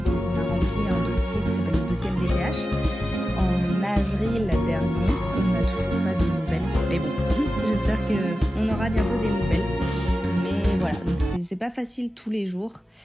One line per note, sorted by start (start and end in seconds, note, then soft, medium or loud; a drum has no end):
0.00 2.25 F4 medium
0.05 0.41 F#1 loud
0.05 2.24 F#3 medium
0.05 2.27 F#3 medium
0.05 2.25 A#3 medium
0.05 0.25 A#3 medium
0.05 2.25 C#4 medium
0.05 2.27 C#4 medium
0.05 0.21 C#4 medium
0.05 2.26 F4 medium
0.05 0.20 F4 loud
0.05 0.14 G#4 medium
0.05 2.28 A#4 loud
0.05 1.93 C#5 medium
0.05 1.93 C#6 loud
0.05 kick loud
0.05 closed hi-hat medium
0.05 tambourine medium
0.05 muted conga soft
0.14 2.29 A#4 medium
0.21 muted clean electric guitar stroke soft
0.21 closed hi-hat soft
0.34 0.49 A#3 medium
0.34 0.49 C#4 medium
0.34 0.48 F4 medium
0.34 closed hi-hat medium
0.34 tambourine medium
0.34 high conga medium
0.48 0.60 F#1 medium
0.48 0.61 A#3 soft
0.48 0.62 C#4 soft
0.48 0.62 F4 soft
0.48 closed hi-hat medium
0.48 high conga medium
0.62 0.85 G#1 medium
0.62 kick loud
0.62 snare loud
0.62 tambourine medium
0.75 muted clean electric guitar stroke soft
0.75 closed hi-hat soft
0.75 muted conga soft
0.75 high conga medium
0.90 1.13 A#1 loud
0.90 1.07 A#3 loud
0.90 1.05 C#4 loud
0.90 1.05 F#4 loud
0.90 open hi-hat medium
0.90 tambourine medium
0.90 low conga medium
1.05 1.17 A#3 medium
1.05 1.18 C#4 medium
1.05 1.18 F4 medium
1.05 closed hi-hat soft
1.17 muted clean electric guitar stroke soft
1.17 kick loud
1.17 closed hi-hat medium
1.17 muted conga soft
1.33 1.44 F#1 loud
1.33 muted clean electric guitar stroke medium
1.33 muted conga soft
1.45 1.69 F#2 medium
1.45 1.64 A#3 medium
1.45 1.60 C#4 medium
1.45 1.59 F4 medium
1.45 closed hi-hat medium
1.45 tambourine soft
1.45 high conga medium
1.60 muted clean electric guitar stroke soft
1.60 closed hi-hat soft
1.73 1.92 A#3 medium
1.73 1.88 C#4 medium
1.73 1.87 F4 medium
1.73 kick loud
1.73 snare loud
1.73 tambourine loud
1.88 2.02 A#1 medium
1.88 muted clean electric guitar stroke medium
2.01 2.14 B1 medium
2.01 2.09 G#4 medium
2.01 2.09 G#5 medium
2.01 muted clean electric guitar stroke soft
2.01 snare soft
2.01 open hi-hat medium
2.01 low conga medium
2.08 2.16 A#4 medium
2.08 2.16 A#5 medium
2.16 2.27 C2 medium
2.16 2.28 A#3 soft
2.16 2.29 C#4 medium
2.16 2.28 F4 medium
2.16 2.23 C5 medium
2.16 2.23 C6 medium
2.16 closed hi-hat soft
2.23 2.30 C#5 medium
2.23 2.30 C#6 loud
2.29 2.52 C#2 loud
2.29 4.50 C#3 medium
2.29 4.48 G#3 medium
2.29 4.50 G#3 medium
2.29 4.48 C4 medium
2.29 4.49 C#4 medium
2.29 11.16 F4 medium
2.29 4.49 F4 medium
2.29 4.50 C5 medium
2.29 4.49 C5 medium
2.29 4.21 D#5 medium
2.29 4.20 D#6 loud
2.29 muted clean electric guitar stroke soft
2.29 kick loud
2.29 closed hi-hat medium
2.29 tambourine medium
2.43 2.56 G#3 medium
2.43 2.56 C4 medium
2.43 2.57 F4 medium
2.43 closed hi-hat soft
2.43 muted conga soft
2.56 2.72 G#3 medium
2.56 2.72 C4 medium
2.56 2.70 F4 medium
2.56 closed hi-hat medium
2.56 tambourine medium
2.56 high conga medium
2.70 2.83 C#2 loud
2.70 muted clean electric guitar stroke soft
2.70 closed hi-hat soft
2.70 high conga medium
2.84 kick loud
2.84 snare loud
2.84 tambourine medium
2.98 3.11 G#1 medium
2.98 muted clean electric guitar stroke soft
2.98 closed hi-hat soft
2.98 high conga medium
3.12 3.31 G#3 medium
3.12 3.28 C4 loud
3.12 3.26 F4 medium
3.12 open hi-hat medium
3.12 tambourine medium
3.12 low conga medium
3.27 3.39 A#1 medium
3.27 muted clean electric guitar stroke soft
3.27 closed hi-hat soft
3.40 3.63 C2 medium
3.40 muted clean electric guitar stroke medium
3.40 kick medium
3.40 closed hi-hat medium
3.40 muted conga soft
3.54 muted clean electric guitar stroke soft
3.54 closed hi-hat soft
3.69 3.87 G#3 medium
3.69 3.84 C4 medium
3.69 3.83 F4 medium
3.69 closed hi-hat medium
3.69 tambourine soft
3.69 high conga medium
3.83 muted clean electric guitar stroke soft
3.83 closed hi-hat soft
3.96 4.27 C#2 medium
3.96 kick loud
3.96 snare loud
3.96 tambourine loud
4.10 muted clean electric guitar stroke soft
4.10 closed hi-hat soft
4.24 4.47 F1 medium
4.24 4.43 G#3 medium
4.24 4.40 C4 medium
4.24 4.38 F4 loud
4.24 snare soft
4.24 open hi-hat medium
4.24 low conga medium
4.39 muted clean electric guitar stroke soft
4.39 closed hi-hat soft
4.51 4.87 F#1 loud
4.51 6.72 F#3 medium
4.51 6.71 F#3 medium
4.51 4.70 A#3 medium
4.51 6.71 A#3 medium
4.51 6.72 C#4 medium
4.51 4.67 C#4 medium
4.51 6.71 C#4 medium
4.51 4.66 F4 loud
4.51 6.72 F4 medium
4.51 6.72 A#4 loud
4.51 6.72 A#4 medium
4.51 6.38 C#5 medium
4.51 6.38 C#6 loud
4.51 kick loud
4.51 closed hi-hat medium
4.51 tambourine medium
4.51 muted conga soft
4.67 muted clean electric guitar stroke soft
4.67 closed hi-hat soft
4.67 muted conga soft
4.80 4.95 A#3 medium
4.80 4.94 C#4 medium
4.80 4.93 F4 medium
4.80 closed hi-hat medium
4.80 tambourine medium
4.80 high conga medium
4.94 5.08 F#1 medium
4.94 5.05 A#3 soft
4.94 5.06 C#4 soft
4.94 5.07 F4 soft
4.94 closed hi-hat soft
4.94 high conga medium
5.08 5.31 G#1 medium
5.08 kick loud
5.08 snare loud
5.08 tambourine medium
5.08 muted conga soft
5.22 muted clean electric guitar stroke medium
5.22 closed hi-hat soft
5.22 muted conga soft
5.22 high conga medium
5.34 5.59 A#1 loud
5.34 5.50 A#3 loud
5.34 5.49 C#4 medium
5.34 5.49 F#4 loud
5.34 open hi-hat medium
5.34 tambourine medium
5.34 low conga medium
5.49 5.62 A#3 medium
5.49 5.63 C#4 medium
5.49 5.63 F4 medium
5.49 closed hi-hat soft
5.63 muted clean electric guitar stroke soft
5.63 kick loud
5.63 closed hi-hat medium
5.63 tambourine soft
5.77 5.89 F#1 loud
5.77 muted clean electric guitar stroke soft
5.91 6.15 F#2 medium
5.91 6.10 A#3 medium
5.91 6.05 C#4 medium
5.91 6.04 F4 loud
5.91 closed hi-hat medium
5.91 tambourine soft
5.91 high conga medium
6.05 muted clean electric guitar stroke soft
6.05 closed hi-hat soft
6.18 6.31 F#2 medium
6.18 6.37 A#3 medium
6.18 6.34 C#4 medium
6.18 6.33 F4 medium
6.18 kick loud
6.18 snare loud
6.18 tambourine loud
6.34 muted clean electric guitar stroke soft
6.34 muted conga soft
6.47 6.59 D#2 medium
6.47 6.55 F4 medium
6.47 6.55 F5 medium
6.47 muted clean electric guitar stroke soft
6.47 open hi-hat medium
6.47 tambourine soft
6.47 low conga medium
6.55 6.62 F#4 medium
6.55 6.62 F#5 medium
6.61 6.73 C2 medium
6.61 6.73 A#3 soft
6.61 6.74 C#4 medium
6.61 6.74 F4 medium
6.61 6.69 G#4 medium
6.61 6.69 G#5 medium
6.61 closed hi-hat soft
6.70 8.93 G#3 medium
6.70 6.75 A#4 medium
6.70 6.76 A#5 loud
6.74 6.98 C#2 loud
6.74 8.95 C#3 medium
6.74 8.95 G#3 medium
6.74 8.93 C4 medium
6.74 8.94 C#4 medium
6.74 8.94 F4 medium
6.74 6.82 B4 medium
6.74 8.96 C5 medium
6.74 8.67 C5 medium
6.74 8.67 C6 loud
6.74 muted clean electric guitar stroke soft
6.74 kick loud
6.74 closed hi-hat medium
6.74 tambourine medium
6.83 8.98 C5 medium
6.88 6.99 G#3 medium
6.88 7.01 C4 medium
6.88 7.02 F4 medium
6.88 closed hi-hat soft
7.01 7.16 G#3 medium
7.01 7.16 C4 medium
7.01 7.15 F4 medium
7.01 closed hi-hat medium
7.01 tambourine medium
7.01 high conga medium
7.16 7.28 C#2 loud
7.16 closed hi-hat soft
7.16 high conga medium
7.30 kick loud
7.30 snare loud
7.30 tambourine medium
7.44 7.56 G#1 medium
7.44 muted clean electric guitar stroke medium
7.44 closed hi-hat soft
7.44 high conga medium
7.56 7.75 G#3 loud
7.56 7.71 C4 loud
7.56 7.70 F4 loud
7.56 open hi-hat medium
7.56 tambourine medium
7.56 low conga medium
7.71 7.84 A#1 loud
7.71 muted clean electric guitar stroke soft
7.71 closed hi-hat soft
7.85 8.08 C2 loud
7.85 muted clean electric guitar stroke soft
7.85 kick loud
7.85 closed hi-hat medium
7.85 tambourine soft
7.85 muted conga soft
8.00 muted clean electric guitar stroke medium
8.00 closed hi-hat soft
8.12 8.31 G#3 medium
8.12 8.28 C4 medium
8.12 8.27 F4 medium
8.12 closed hi-hat medium
8.12 tambourine soft
8.12 high conga medium
8.28 muted clean electric guitar stroke soft
8.28 closed hi-hat soft
8.41 8.64 C#2 medium
8.41 muted clean electric guitar stroke soft
8.41 kick loud
8.41 snare loud
8.41 tambourine loud
8.41 muted conga soft
8.56 muted clean electric guitar stroke soft
8.56 muted conga soft
8.69 8.97 F1 medium
8.69 8.90 G#3 medium
8.69 8.84 C4 medium
8.69 8.82 F4 medium
8.69 open hi-hat medium
8.69 tambourine soft
8.69 low conga medium
8.84 muted clean electric guitar stroke soft
8.84 closed hi-hat soft
8.96 9.32 F#1 loud
8.96 11.16 F#3 medium
8.96 11.18 F#3 medium
8.96 11.16 A#3 medium
8.96 9.15 C#4 medium
8.96 11.16 C#4 medium
8.96 11.18 C#4 medium
8.96 9.11 F4 medium
8.96 11.17 F4 medium
8.96 11.18 A#4 medium
8.96 9.09 A#4 loud
8.96 11.17 A#4 medium
8.96 10.89 A#4 medium
8.96 10.89 A#5 loud
8.96 kick loud
8.96 closed hi-hat medium
8.96 tambourine medium
8.96 muted conga soft
9.10 muted clean electric guitar stroke soft
9.24 9.39 C#4 medium
9.24 9.38 F4 medium
9.24 9.38 A#4 medium
9.24 closed hi-hat medium
9.24 tambourine medium
9.24 high conga medium
9.38 9.51 C#4 soft
9.38 9.52 F4 soft
9.38 9.53 A#4 medium
9.38 closed hi-hat medium
9.38 high conga medium
9.42 9.52 F#1 loud
9.53 9.76 A#1 medium
9.53 kick loud
9.53 snare loud
9.53 tambourine loud
9.66 muted clean electric guitar stroke soft
9.66 closed hi-hat soft
9.66 muted conga soft
9.66 high conga medium
9.80 10.04 C#2 loud
9.80 9.95 C#4 medium
9.80 9.94 F4 medium
9.80 9.94 C5 loud
9.80 open hi-hat medium
9.80 tambourine medium
9.80 low conga medium
9.94 10.07 C#4 medium
9.94 10.08 F4 medium
9.94 10.08 A#4 medium
9.94 closed hi-hat soft
10.08 muted clean electric guitar stroke soft
10.08 kick medium
10.08 closed hi-hat medium
10.08 tambourine soft
10.22 10.34 F#2 loud
10.22 muted clean electric guitar stroke medium
10.22 closed hi-hat soft
10.22 muted conga soft
10.35 10.55 C#4 medium
10.35 10.50 F4 medium
10.35 10.49 A#4 medium
10.35 closed hi-hat medium
10.35 tambourine soft
10.35 high conga medium
10.50 10.62 F#2 medium
10.50 muted clean electric guitar stroke soft
10.50 closed hi-hat soft
10.63 10.77 F#2 medium
10.63 10.82 C#4 medium
10.63 10.78 F4 medium
10.63 10.76 A#4 medium
10.63 kick loud
10.63 snare medium
10.63 tambourine loud
10.77 10.90 D#2 medium
10.77 muted clean electric guitar stroke soft
10.77 snare medium
10.77 muted conga soft
10.91 muted clean electric guitar stroke soft
10.91 snare medium
10.91 low conga medium
11.06 11.18 C#2 medium
11.06 11.17 C#4 soft
11.06 11.20 F4 medium
11.06 11.20 A#4 medium
11.06 snare medium
11.19 11.36 F#1 medium
11.19 11.36 F#3 medium
11.19 11.36 C#4 medium
11.19 11.36 D#4 medium
11.19 11.34 D#4 loud
11.19 11.36 F#4 medium
11.19 11.33 A4 loud
11.19 11.36 F#5 medium
11.19 11.36 A5 loud
11.19 kick loud
11.19 closed hi-hat medium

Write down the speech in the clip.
Donc on a rempli un dossier qui s'appelle le dossier MDPH en avril dernier. On n'a toujours pas de nouvelles. Mais bon, j'espère que on aura bientôt des nouvelles. Mais voilà, donc c'est pas facile tous les jours.